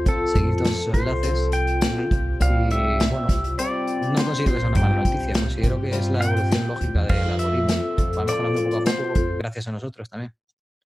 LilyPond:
<<
  \new Staff \with { instrumentName = "Pedal steel guitar" } { \time 4/4 \key f \major \tempo 4 = 102 a'4. c''4 g''4. | f''8 e''4. d''4 c''8 c''8 | g''2 r8 g''4. | f''8 e''4. d''4 c''4 | }
  \new Staff \with { instrumentName = "Twelve-string acoustic guitar" } { \time 4/4 \key f \major <f c' f' a'>4 <f c' f' a'>8 <c' f' a'>8 <f c' f' a'>4 <f c' f' a'>8 <c' f' g'>8 | <c g c' f' g'>4 <g c' f' g'>8 <c' f' g'>8 <c g c' f' g'>4 <g c' f' g'>8 <c' f' g'>8 | <c g c' f' g'>4 <g c' f' g'>8 <c' f' g'>8 <c g c' f' g'>4 <g c' f' g'>4 | <f c' f' a'>4 <f c' f' a'>8 <c' f' a'>8 <f c' f' a'>4 <c' f' a'>8 <c' f' a'>8 | }
  \new Staff \with { instrumentName = "Upright bass" } { \clef bass \time 4/4 \key f \major c,8 f,4 c,2 c,8 | c,4. c,8 r4. c,8 | g,8 c,4 g,2 d,16 e,16 | f,4. f,8 r4. f,8 | }
  \new DrumStaff \with { instrumentName = "Drums" } \drummode { \time 4/4 <hh bd>8 <hh bd>8 <hh sn>8 <hh bd>8 hh8 hh16 hh16 <hh sn>8 <hh bd>8 | hh8 hh8 <hh sn>8 <hh bd sn>16 hh16 hh8 hh16 hh16 <hh sn>8 <hh bd>8 | <hh bd>8 <hh bd>8 <hh sn>8 <hh bd>8 hh8 hh16 hh16 <hh sn>8 hh8 | <cymc bd>8 hh8 <hh sn>8 <hh bd>16 hh16 hh8 hh16 hh16 <hh sn>8 <hh bd>8 | }
>>